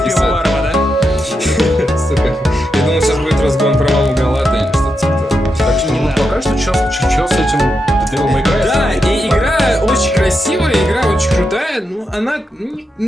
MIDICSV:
0, 0, Header, 1, 5, 480
1, 0, Start_track
1, 0, Key_signature, 4, "minor"
1, 0, Tempo, 571429
1, 861, Time_signature, 4, 2, 24, 8
1, 9722, End_track
2, 0, Start_track
2, 0, Title_t, "Soft synth lead"
2, 0, Program_c, 0, 80
2, 0, Note_on_c, 0, 76, 105
2, 124, Note_off_c, 0, 76, 0
2, 141, Note_on_c, 0, 76, 110
2, 588, Note_off_c, 0, 76, 0
2, 621, Note_on_c, 0, 73, 112
2, 1308, Note_off_c, 0, 73, 0
2, 1341, Note_on_c, 0, 71, 94
2, 1582, Note_on_c, 0, 73, 107
2, 1594, Note_off_c, 0, 71, 0
2, 2061, Note_on_c, 0, 71, 94
2, 2074, Note_off_c, 0, 73, 0
2, 2542, Note_on_c, 0, 69, 91
2, 2555, Note_off_c, 0, 71, 0
2, 2777, Note_off_c, 0, 69, 0
2, 2782, Note_on_c, 0, 73, 98
2, 3022, Note_on_c, 0, 75, 105
2, 3034, Note_off_c, 0, 73, 0
2, 3742, Note_on_c, 0, 76, 105
2, 3755, Note_off_c, 0, 75, 0
2, 3981, Note_on_c, 0, 73, 90
2, 3994, Note_off_c, 0, 76, 0
2, 4217, Note_off_c, 0, 73, 0
2, 4222, Note_on_c, 0, 73, 95
2, 4557, Note_off_c, 0, 73, 0
2, 4702, Note_on_c, 0, 76, 97
2, 5388, Note_off_c, 0, 76, 0
2, 5661, Note_on_c, 0, 78, 108
2, 6141, Note_on_c, 0, 80, 105
2, 6153, Note_off_c, 0, 78, 0
2, 6381, Note_on_c, 0, 81, 109
2, 6394, Note_off_c, 0, 80, 0
2, 6622, Note_on_c, 0, 80, 116
2, 6634, Note_off_c, 0, 81, 0
2, 7097, Note_off_c, 0, 80, 0
2, 7102, Note_on_c, 0, 76, 106
2, 7788, Note_off_c, 0, 76, 0
2, 7822, Note_on_c, 0, 76, 109
2, 8302, Note_on_c, 0, 73, 110
2, 8315, Note_off_c, 0, 76, 0
2, 9021, Note_on_c, 0, 71, 92
2, 9034, Note_off_c, 0, 73, 0
2, 9261, Note_on_c, 0, 73, 103
2, 9274, Note_off_c, 0, 71, 0
2, 9722, Note_off_c, 0, 73, 0
2, 9722, End_track
3, 0, Start_track
3, 0, Title_t, "Analog polysynth"
3, 0, Program_c, 1, 90
3, 141, Note_on_c, 1, 56, 76
3, 141, Note_on_c, 1, 64, 69
3, 141, Note_on_c, 1, 68, 82
3, 142, Note_on_c, 1, 61, 67
3, 288, Note_off_c, 1, 56, 0
3, 288, Note_off_c, 1, 61, 0
3, 288, Note_off_c, 1, 64, 0
3, 288, Note_off_c, 1, 68, 0
3, 381, Note_on_c, 1, 56, 95
3, 381, Note_on_c, 1, 61, 89
3, 381, Note_on_c, 1, 64, 86
3, 381, Note_on_c, 1, 71, 105
3, 527, Note_off_c, 1, 56, 0
3, 527, Note_off_c, 1, 64, 0
3, 527, Note_off_c, 1, 71, 0
3, 528, Note_off_c, 1, 61, 0
3, 621, Note_on_c, 1, 56, 97
3, 621, Note_on_c, 1, 61, 91
3, 621, Note_on_c, 1, 64, 87
3, 621, Note_on_c, 1, 68, 109
3, 767, Note_off_c, 1, 56, 0
3, 767, Note_off_c, 1, 61, 0
3, 767, Note_off_c, 1, 64, 0
3, 767, Note_off_c, 1, 68, 0
3, 861, Note_on_c, 1, 57, 97
3, 861, Note_on_c, 1, 63, 86
3, 861, Note_on_c, 1, 66, 86
3, 861, Note_on_c, 1, 69, 108
3, 1007, Note_off_c, 1, 57, 0
3, 1007, Note_off_c, 1, 63, 0
3, 1007, Note_off_c, 1, 66, 0
3, 1007, Note_off_c, 1, 69, 0
3, 1100, Note_on_c, 1, 57, 73
3, 1100, Note_on_c, 1, 66, 67
3, 1100, Note_on_c, 1, 68, 80
3, 1101, Note_on_c, 1, 63, 67
3, 1247, Note_off_c, 1, 57, 0
3, 1247, Note_off_c, 1, 63, 0
3, 1247, Note_off_c, 1, 66, 0
3, 1247, Note_off_c, 1, 68, 0
3, 1340, Note_on_c, 1, 66, 70
3, 1341, Note_on_c, 1, 57, 77
3, 1341, Note_on_c, 1, 63, 69
3, 1341, Note_on_c, 1, 69, 84
3, 1487, Note_off_c, 1, 57, 0
3, 1487, Note_off_c, 1, 63, 0
3, 1487, Note_off_c, 1, 66, 0
3, 1487, Note_off_c, 1, 69, 0
3, 1581, Note_on_c, 1, 57, 74
3, 1581, Note_on_c, 1, 63, 68
3, 1581, Note_on_c, 1, 66, 65
3, 1581, Note_on_c, 1, 69, 83
3, 1727, Note_off_c, 1, 57, 0
3, 1727, Note_off_c, 1, 63, 0
3, 1727, Note_off_c, 1, 66, 0
3, 1727, Note_off_c, 1, 69, 0
3, 1821, Note_on_c, 1, 57, 78
3, 1821, Note_on_c, 1, 63, 73
3, 1821, Note_on_c, 1, 66, 70
3, 1821, Note_on_c, 1, 69, 88
3, 1967, Note_off_c, 1, 57, 0
3, 1967, Note_off_c, 1, 63, 0
3, 1967, Note_off_c, 1, 66, 0
3, 1967, Note_off_c, 1, 69, 0
3, 2061, Note_on_c, 1, 57, 75
3, 2061, Note_on_c, 1, 63, 67
3, 2061, Note_on_c, 1, 66, 69
3, 2061, Note_on_c, 1, 69, 83
3, 2207, Note_off_c, 1, 57, 0
3, 2207, Note_off_c, 1, 63, 0
3, 2207, Note_off_c, 1, 66, 0
3, 2207, Note_off_c, 1, 69, 0
3, 2301, Note_on_c, 1, 57, 97
3, 2301, Note_on_c, 1, 63, 86
3, 2301, Note_on_c, 1, 66, 85
3, 2301, Note_on_c, 1, 69, 105
3, 2447, Note_off_c, 1, 57, 0
3, 2447, Note_off_c, 1, 63, 0
3, 2447, Note_off_c, 1, 66, 0
3, 2447, Note_off_c, 1, 69, 0
3, 2541, Note_on_c, 1, 57, 97
3, 2541, Note_on_c, 1, 63, 86
3, 2541, Note_on_c, 1, 66, 90
3, 2541, Note_on_c, 1, 69, 110
3, 2687, Note_off_c, 1, 63, 0
3, 2687, Note_off_c, 1, 66, 0
3, 2687, Note_off_c, 1, 69, 0
3, 2688, Note_off_c, 1, 57, 0
3, 2781, Note_on_c, 1, 56, 99
3, 2781, Note_on_c, 1, 61, 88
3, 2781, Note_on_c, 1, 64, 90
3, 2781, Note_on_c, 1, 68, 106
3, 2928, Note_off_c, 1, 56, 0
3, 2928, Note_off_c, 1, 61, 0
3, 2928, Note_off_c, 1, 64, 0
3, 2928, Note_off_c, 1, 68, 0
3, 3021, Note_on_c, 1, 56, 74
3, 3021, Note_on_c, 1, 61, 65
3, 3021, Note_on_c, 1, 64, 66
3, 3021, Note_on_c, 1, 68, 81
3, 3168, Note_off_c, 1, 56, 0
3, 3168, Note_off_c, 1, 61, 0
3, 3168, Note_off_c, 1, 64, 0
3, 3168, Note_off_c, 1, 68, 0
3, 3261, Note_on_c, 1, 56, 80
3, 3261, Note_on_c, 1, 61, 69
3, 3261, Note_on_c, 1, 64, 68
3, 3261, Note_on_c, 1, 68, 88
3, 3407, Note_off_c, 1, 56, 0
3, 3407, Note_off_c, 1, 61, 0
3, 3407, Note_off_c, 1, 68, 0
3, 3408, Note_off_c, 1, 64, 0
3, 3501, Note_on_c, 1, 56, 71
3, 3501, Note_on_c, 1, 61, 69
3, 3501, Note_on_c, 1, 64, 66
3, 3501, Note_on_c, 1, 68, 85
3, 3648, Note_off_c, 1, 56, 0
3, 3648, Note_off_c, 1, 61, 0
3, 3648, Note_off_c, 1, 64, 0
3, 3648, Note_off_c, 1, 68, 0
3, 3741, Note_on_c, 1, 56, 77
3, 3741, Note_on_c, 1, 61, 72
3, 3741, Note_on_c, 1, 64, 71
3, 3741, Note_on_c, 1, 68, 83
3, 3888, Note_off_c, 1, 56, 0
3, 3888, Note_off_c, 1, 61, 0
3, 3888, Note_off_c, 1, 64, 0
3, 3888, Note_off_c, 1, 68, 0
3, 3981, Note_on_c, 1, 56, 74
3, 3981, Note_on_c, 1, 61, 71
3, 3981, Note_on_c, 1, 64, 66
3, 3981, Note_on_c, 1, 68, 83
3, 4127, Note_off_c, 1, 56, 0
3, 4127, Note_off_c, 1, 61, 0
3, 4127, Note_off_c, 1, 68, 0
3, 4128, Note_off_c, 1, 64, 0
3, 4221, Note_on_c, 1, 56, 94
3, 4221, Note_on_c, 1, 61, 85
3, 4221, Note_on_c, 1, 64, 88
3, 4221, Note_on_c, 1, 68, 108
3, 4367, Note_off_c, 1, 56, 0
3, 4367, Note_off_c, 1, 61, 0
3, 4367, Note_off_c, 1, 64, 0
3, 4367, Note_off_c, 1, 68, 0
3, 4461, Note_on_c, 1, 56, 99
3, 4461, Note_on_c, 1, 61, 91
3, 4461, Note_on_c, 1, 64, 90
3, 4461, Note_on_c, 1, 68, 109
3, 4607, Note_off_c, 1, 56, 0
3, 4607, Note_off_c, 1, 61, 0
3, 4607, Note_off_c, 1, 64, 0
3, 4607, Note_off_c, 1, 68, 0
3, 4700, Note_on_c, 1, 61, 90
3, 4701, Note_on_c, 1, 57, 95
3, 4701, Note_on_c, 1, 66, 86
3, 4701, Note_on_c, 1, 69, 109
3, 4847, Note_off_c, 1, 57, 0
3, 4847, Note_off_c, 1, 61, 0
3, 4847, Note_off_c, 1, 66, 0
3, 4847, Note_off_c, 1, 69, 0
3, 4941, Note_on_c, 1, 57, 70
3, 4941, Note_on_c, 1, 61, 65
3, 4941, Note_on_c, 1, 69, 76
3, 4942, Note_on_c, 1, 66, 64
3, 5088, Note_off_c, 1, 57, 0
3, 5088, Note_off_c, 1, 61, 0
3, 5088, Note_off_c, 1, 66, 0
3, 5088, Note_off_c, 1, 69, 0
3, 5181, Note_on_c, 1, 57, 75
3, 5181, Note_on_c, 1, 61, 71
3, 5181, Note_on_c, 1, 66, 72
3, 5181, Note_on_c, 1, 69, 85
3, 5327, Note_off_c, 1, 66, 0
3, 5327, Note_off_c, 1, 69, 0
3, 5328, Note_off_c, 1, 57, 0
3, 5328, Note_off_c, 1, 61, 0
3, 5421, Note_on_c, 1, 57, 90
3, 5421, Note_on_c, 1, 61, 84
3, 5421, Note_on_c, 1, 66, 83
3, 5421, Note_on_c, 1, 69, 98
3, 5568, Note_off_c, 1, 57, 0
3, 5568, Note_off_c, 1, 61, 0
3, 5568, Note_off_c, 1, 66, 0
3, 5568, Note_off_c, 1, 69, 0
3, 5661, Note_on_c, 1, 57, 79
3, 5661, Note_on_c, 1, 61, 73
3, 5661, Note_on_c, 1, 66, 69
3, 5661, Note_on_c, 1, 69, 89
3, 5807, Note_off_c, 1, 57, 0
3, 5807, Note_off_c, 1, 61, 0
3, 5807, Note_off_c, 1, 66, 0
3, 5807, Note_off_c, 1, 69, 0
3, 5901, Note_on_c, 1, 57, 77
3, 5901, Note_on_c, 1, 61, 70
3, 5901, Note_on_c, 1, 66, 69
3, 5901, Note_on_c, 1, 71, 84
3, 6047, Note_off_c, 1, 57, 0
3, 6047, Note_off_c, 1, 61, 0
3, 6047, Note_off_c, 1, 66, 0
3, 6047, Note_off_c, 1, 71, 0
3, 6141, Note_on_c, 1, 57, 93
3, 6141, Note_on_c, 1, 61, 85
3, 6141, Note_on_c, 1, 66, 84
3, 6141, Note_on_c, 1, 69, 104
3, 6287, Note_off_c, 1, 57, 0
3, 6287, Note_off_c, 1, 61, 0
3, 6287, Note_off_c, 1, 66, 0
3, 6287, Note_off_c, 1, 69, 0
3, 6381, Note_on_c, 1, 57, 97
3, 6381, Note_on_c, 1, 61, 89
3, 6381, Note_on_c, 1, 66, 90
3, 6381, Note_on_c, 1, 69, 107
3, 6527, Note_off_c, 1, 57, 0
3, 6527, Note_off_c, 1, 61, 0
3, 6527, Note_off_c, 1, 66, 0
3, 6527, Note_off_c, 1, 69, 0
3, 6621, Note_on_c, 1, 64, 86
3, 6622, Note_on_c, 1, 56, 92
3, 6622, Note_on_c, 1, 61, 87
3, 6622, Note_on_c, 1, 68, 110
3, 6768, Note_off_c, 1, 56, 0
3, 6768, Note_off_c, 1, 61, 0
3, 6768, Note_off_c, 1, 64, 0
3, 6768, Note_off_c, 1, 68, 0
3, 6861, Note_on_c, 1, 56, 73
3, 6861, Note_on_c, 1, 68, 78
3, 6862, Note_on_c, 1, 61, 65
3, 6862, Note_on_c, 1, 64, 65
3, 7008, Note_off_c, 1, 56, 0
3, 7008, Note_off_c, 1, 61, 0
3, 7008, Note_off_c, 1, 64, 0
3, 7008, Note_off_c, 1, 68, 0
3, 7102, Note_on_c, 1, 56, 80
3, 7102, Note_on_c, 1, 61, 71
3, 7102, Note_on_c, 1, 64, 72
3, 7102, Note_on_c, 1, 71, 85
3, 7248, Note_off_c, 1, 56, 0
3, 7248, Note_off_c, 1, 61, 0
3, 7248, Note_off_c, 1, 64, 0
3, 7248, Note_off_c, 1, 71, 0
3, 7341, Note_on_c, 1, 56, 76
3, 7341, Note_on_c, 1, 61, 69
3, 7341, Note_on_c, 1, 68, 84
3, 7342, Note_on_c, 1, 64, 68
3, 7488, Note_off_c, 1, 56, 0
3, 7488, Note_off_c, 1, 61, 0
3, 7488, Note_off_c, 1, 64, 0
3, 7488, Note_off_c, 1, 68, 0
3, 7581, Note_on_c, 1, 56, 80
3, 7581, Note_on_c, 1, 61, 74
3, 7581, Note_on_c, 1, 64, 73
3, 7581, Note_on_c, 1, 68, 88
3, 7727, Note_off_c, 1, 56, 0
3, 7727, Note_off_c, 1, 61, 0
3, 7727, Note_off_c, 1, 64, 0
3, 7727, Note_off_c, 1, 68, 0
3, 7821, Note_on_c, 1, 56, 74
3, 7821, Note_on_c, 1, 61, 72
3, 7821, Note_on_c, 1, 64, 70
3, 7821, Note_on_c, 1, 68, 84
3, 7967, Note_off_c, 1, 56, 0
3, 7967, Note_off_c, 1, 61, 0
3, 7967, Note_off_c, 1, 64, 0
3, 7967, Note_off_c, 1, 68, 0
3, 8061, Note_on_c, 1, 56, 96
3, 8061, Note_on_c, 1, 61, 84
3, 8061, Note_on_c, 1, 64, 88
3, 8061, Note_on_c, 1, 71, 104
3, 8207, Note_off_c, 1, 56, 0
3, 8207, Note_off_c, 1, 61, 0
3, 8207, Note_off_c, 1, 64, 0
3, 8207, Note_off_c, 1, 71, 0
3, 8300, Note_on_c, 1, 56, 94
3, 8300, Note_on_c, 1, 61, 87
3, 8300, Note_on_c, 1, 64, 89
3, 8301, Note_on_c, 1, 66, 110
3, 8447, Note_off_c, 1, 56, 0
3, 8447, Note_off_c, 1, 61, 0
3, 8447, Note_off_c, 1, 64, 0
3, 8447, Note_off_c, 1, 66, 0
3, 8541, Note_on_c, 1, 57, 97
3, 8541, Note_on_c, 1, 63, 87
3, 8541, Note_on_c, 1, 66, 87
3, 8541, Note_on_c, 1, 69, 106
3, 8687, Note_off_c, 1, 57, 0
3, 8687, Note_off_c, 1, 63, 0
3, 8687, Note_off_c, 1, 66, 0
3, 8687, Note_off_c, 1, 69, 0
3, 8781, Note_on_c, 1, 57, 71
3, 8781, Note_on_c, 1, 63, 68
3, 8781, Note_on_c, 1, 66, 67
3, 8781, Note_on_c, 1, 69, 79
3, 8927, Note_off_c, 1, 57, 0
3, 8927, Note_off_c, 1, 63, 0
3, 8927, Note_off_c, 1, 66, 0
3, 8928, Note_off_c, 1, 69, 0
3, 9021, Note_on_c, 1, 57, 78
3, 9021, Note_on_c, 1, 63, 71
3, 9021, Note_on_c, 1, 66, 70
3, 9021, Note_on_c, 1, 69, 88
3, 9167, Note_off_c, 1, 57, 0
3, 9167, Note_off_c, 1, 63, 0
3, 9167, Note_off_c, 1, 66, 0
3, 9167, Note_off_c, 1, 69, 0
3, 9261, Note_on_c, 1, 57, 78
3, 9261, Note_on_c, 1, 63, 68
3, 9261, Note_on_c, 1, 66, 70
3, 9261, Note_on_c, 1, 69, 82
3, 9407, Note_off_c, 1, 57, 0
3, 9407, Note_off_c, 1, 63, 0
3, 9407, Note_off_c, 1, 66, 0
3, 9407, Note_off_c, 1, 69, 0
3, 9501, Note_on_c, 1, 57, 76
3, 9501, Note_on_c, 1, 63, 74
3, 9501, Note_on_c, 1, 66, 74
3, 9501, Note_on_c, 1, 71, 90
3, 9647, Note_off_c, 1, 71, 0
3, 9648, Note_off_c, 1, 57, 0
3, 9648, Note_off_c, 1, 63, 0
3, 9648, Note_off_c, 1, 66, 0
3, 9722, End_track
4, 0, Start_track
4, 0, Title_t, "FM bass"
4, 0, Program_c, 2, 39
4, 140, Note_on_c, 2, 28, 97
4, 308, Note_off_c, 2, 28, 0
4, 381, Note_on_c, 2, 32, 92
4, 621, Note_on_c, 2, 37, 87
4, 634, Note_off_c, 2, 32, 0
4, 789, Note_off_c, 2, 37, 0
4, 861, Note_on_c, 2, 39, 110
4, 1029, Note_off_c, 2, 39, 0
4, 1221, Note_on_c, 2, 39, 98
4, 1305, Note_off_c, 2, 39, 0
4, 1341, Note_on_c, 2, 39, 100
4, 1509, Note_off_c, 2, 39, 0
4, 1581, Note_on_c, 2, 39, 102
4, 1833, Note_off_c, 2, 39, 0
4, 2060, Note_on_c, 2, 39, 97
4, 2228, Note_off_c, 2, 39, 0
4, 2301, Note_on_c, 2, 42, 89
4, 2541, Note_on_c, 2, 35, 94
4, 2554, Note_off_c, 2, 42, 0
4, 2709, Note_off_c, 2, 35, 0
4, 2781, Note_on_c, 2, 37, 112
4, 2949, Note_off_c, 2, 37, 0
4, 3140, Note_on_c, 2, 37, 97
4, 3225, Note_off_c, 2, 37, 0
4, 3261, Note_on_c, 2, 37, 102
4, 3429, Note_off_c, 2, 37, 0
4, 3501, Note_on_c, 2, 37, 96
4, 3753, Note_off_c, 2, 37, 0
4, 3980, Note_on_c, 2, 37, 94
4, 4148, Note_off_c, 2, 37, 0
4, 4221, Note_on_c, 2, 40, 88
4, 4389, Note_off_c, 2, 40, 0
4, 4461, Note_on_c, 2, 28, 92
4, 4629, Note_off_c, 2, 28, 0
4, 4701, Note_on_c, 2, 30, 112
4, 4869, Note_off_c, 2, 30, 0
4, 5061, Note_on_c, 2, 30, 98
4, 5145, Note_off_c, 2, 30, 0
4, 5181, Note_on_c, 2, 30, 107
4, 5349, Note_off_c, 2, 30, 0
4, 5421, Note_on_c, 2, 30, 102
4, 5673, Note_off_c, 2, 30, 0
4, 5900, Note_on_c, 2, 30, 88
4, 6068, Note_off_c, 2, 30, 0
4, 6142, Note_on_c, 2, 33, 91
4, 6310, Note_off_c, 2, 33, 0
4, 6382, Note_on_c, 2, 30, 90
4, 6550, Note_off_c, 2, 30, 0
4, 6621, Note_on_c, 2, 28, 103
4, 6789, Note_off_c, 2, 28, 0
4, 6982, Note_on_c, 2, 28, 103
4, 7066, Note_off_c, 2, 28, 0
4, 7102, Note_on_c, 2, 28, 99
4, 7270, Note_off_c, 2, 28, 0
4, 7342, Note_on_c, 2, 28, 97
4, 7594, Note_off_c, 2, 28, 0
4, 7820, Note_on_c, 2, 28, 96
4, 7989, Note_off_c, 2, 28, 0
4, 8061, Note_on_c, 2, 32, 98
4, 8302, Note_on_c, 2, 37, 91
4, 8314, Note_off_c, 2, 32, 0
4, 8469, Note_off_c, 2, 37, 0
4, 8541, Note_on_c, 2, 39, 105
4, 8709, Note_off_c, 2, 39, 0
4, 8901, Note_on_c, 2, 39, 100
4, 8985, Note_off_c, 2, 39, 0
4, 9021, Note_on_c, 2, 39, 97
4, 9189, Note_off_c, 2, 39, 0
4, 9261, Note_on_c, 2, 39, 101
4, 9513, Note_off_c, 2, 39, 0
4, 9722, End_track
5, 0, Start_track
5, 0, Title_t, "Drums"
5, 139, Note_on_c, 9, 42, 79
5, 140, Note_on_c, 9, 36, 87
5, 223, Note_off_c, 9, 42, 0
5, 224, Note_off_c, 9, 36, 0
5, 379, Note_on_c, 9, 38, 115
5, 382, Note_on_c, 9, 42, 73
5, 463, Note_off_c, 9, 38, 0
5, 466, Note_off_c, 9, 42, 0
5, 619, Note_on_c, 9, 42, 74
5, 703, Note_off_c, 9, 42, 0
5, 861, Note_on_c, 9, 36, 113
5, 861, Note_on_c, 9, 42, 80
5, 945, Note_off_c, 9, 36, 0
5, 945, Note_off_c, 9, 42, 0
5, 1100, Note_on_c, 9, 42, 73
5, 1184, Note_off_c, 9, 42, 0
5, 1340, Note_on_c, 9, 42, 78
5, 1341, Note_on_c, 9, 38, 105
5, 1424, Note_off_c, 9, 42, 0
5, 1425, Note_off_c, 9, 38, 0
5, 1582, Note_on_c, 9, 42, 76
5, 1666, Note_off_c, 9, 42, 0
5, 1820, Note_on_c, 9, 42, 75
5, 1821, Note_on_c, 9, 36, 86
5, 1904, Note_off_c, 9, 42, 0
5, 1905, Note_off_c, 9, 36, 0
5, 2059, Note_on_c, 9, 42, 82
5, 2060, Note_on_c, 9, 36, 91
5, 2143, Note_off_c, 9, 42, 0
5, 2144, Note_off_c, 9, 36, 0
5, 2299, Note_on_c, 9, 38, 114
5, 2302, Note_on_c, 9, 42, 71
5, 2383, Note_off_c, 9, 38, 0
5, 2386, Note_off_c, 9, 42, 0
5, 2539, Note_on_c, 9, 42, 74
5, 2623, Note_off_c, 9, 42, 0
5, 2781, Note_on_c, 9, 36, 114
5, 2781, Note_on_c, 9, 42, 79
5, 2865, Note_off_c, 9, 36, 0
5, 2865, Note_off_c, 9, 42, 0
5, 3021, Note_on_c, 9, 42, 76
5, 3105, Note_off_c, 9, 42, 0
5, 3141, Note_on_c, 9, 47, 91
5, 3225, Note_off_c, 9, 47, 0
5, 3260, Note_on_c, 9, 42, 78
5, 3261, Note_on_c, 9, 38, 106
5, 3344, Note_off_c, 9, 42, 0
5, 3345, Note_off_c, 9, 38, 0
5, 3502, Note_on_c, 9, 42, 72
5, 3586, Note_off_c, 9, 42, 0
5, 3741, Note_on_c, 9, 36, 86
5, 3741, Note_on_c, 9, 42, 74
5, 3825, Note_off_c, 9, 36, 0
5, 3825, Note_off_c, 9, 42, 0
5, 3863, Note_on_c, 9, 45, 82
5, 3947, Note_off_c, 9, 45, 0
5, 3979, Note_on_c, 9, 42, 81
5, 3980, Note_on_c, 9, 36, 90
5, 4063, Note_off_c, 9, 42, 0
5, 4064, Note_off_c, 9, 36, 0
5, 4221, Note_on_c, 9, 48, 55
5, 4222, Note_on_c, 9, 42, 71
5, 4305, Note_off_c, 9, 48, 0
5, 4306, Note_off_c, 9, 42, 0
5, 4460, Note_on_c, 9, 42, 75
5, 4461, Note_on_c, 9, 45, 89
5, 4544, Note_off_c, 9, 42, 0
5, 4545, Note_off_c, 9, 45, 0
5, 4581, Note_on_c, 9, 43, 87
5, 4665, Note_off_c, 9, 43, 0
5, 4701, Note_on_c, 9, 36, 114
5, 4701, Note_on_c, 9, 49, 81
5, 4785, Note_off_c, 9, 36, 0
5, 4785, Note_off_c, 9, 49, 0
5, 4941, Note_on_c, 9, 42, 73
5, 5025, Note_off_c, 9, 42, 0
5, 5180, Note_on_c, 9, 42, 80
5, 5181, Note_on_c, 9, 38, 105
5, 5264, Note_off_c, 9, 42, 0
5, 5265, Note_off_c, 9, 38, 0
5, 5422, Note_on_c, 9, 42, 72
5, 5506, Note_off_c, 9, 42, 0
5, 5661, Note_on_c, 9, 36, 86
5, 5661, Note_on_c, 9, 42, 75
5, 5745, Note_off_c, 9, 36, 0
5, 5745, Note_off_c, 9, 42, 0
5, 5898, Note_on_c, 9, 42, 80
5, 5900, Note_on_c, 9, 36, 88
5, 5982, Note_off_c, 9, 42, 0
5, 5984, Note_off_c, 9, 36, 0
5, 6140, Note_on_c, 9, 38, 116
5, 6143, Note_on_c, 9, 42, 70
5, 6224, Note_off_c, 9, 38, 0
5, 6227, Note_off_c, 9, 42, 0
5, 6380, Note_on_c, 9, 42, 74
5, 6464, Note_off_c, 9, 42, 0
5, 6621, Note_on_c, 9, 36, 116
5, 6621, Note_on_c, 9, 42, 81
5, 6705, Note_off_c, 9, 36, 0
5, 6705, Note_off_c, 9, 42, 0
5, 6861, Note_on_c, 9, 42, 75
5, 6945, Note_off_c, 9, 42, 0
5, 7100, Note_on_c, 9, 42, 80
5, 7101, Note_on_c, 9, 38, 104
5, 7184, Note_off_c, 9, 42, 0
5, 7185, Note_off_c, 9, 38, 0
5, 7342, Note_on_c, 9, 42, 72
5, 7426, Note_off_c, 9, 42, 0
5, 7581, Note_on_c, 9, 36, 86
5, 7581, Note_on_c, 9, 42, 74
5, 7665, Note_off_c, 9, 36, 0
5, 7665, Note_off_c, 9, 42, 0
5, 7819, Note_on_c, 9, 42, 80
5, 7820, Note_on_c, 9, 36, 88
5, 7903, Note_off_c, 9, 42, 0
5, 7904, Note_off_c, 9, 36, 0
5, 8060, Note_on_c, 9, 38, 114
5, 8063, Note_on_c, 9, 42, 70
5, 8144, Note_off_c, 9, 38, 0
5, 8147, Note_off_c, 9, 42, 0
5, 8300, Note_on_c, 9, 42, 74
5, 8384, Note_off_c, 9, 42, 0
5, 8541, Note_on_c, 9, 36, 115
5, 8541, Note_on_c, 9, 42, 80
5, 8625, Note_off_c, 9, 36, 0
5, 8625, Note_off_c, 9, 42, 0
5, 8781, Note_on_c, 9, 42, 74
5, 8865, Note_off_c, 9, 42, 0
5, 9021, Note_on_c, 9, 38, 105
5, 9021, Note_on_c, 9, 42, 77
5, 9105, Note_off_c, 9, 38, 0
5, 9105, Note_off_c, 9, 42, 0
5, 9262, Note_on_c, 9, 42, 74
5, 9346, Note_off_c, 9, 42, 0
5, 9501, Note_on_c, 9, 36, 85
5, 9501, Note_on_c, 9, 42, 77
5, 9585, Note_off_c, 9, 36, 0
5, 9585, Note_off_c, 9, 42, 0
5, 9722, End_track
0, 0, End_of_file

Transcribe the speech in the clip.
Пивоварова, да? Сука. Я думал, сейчас будет разгон про маму Галата или что-то типа того. Так что Не ну, надо. пока что что с этим Devil May Cry? Да, и игра очень красивая, игра очень крутая, но она ну,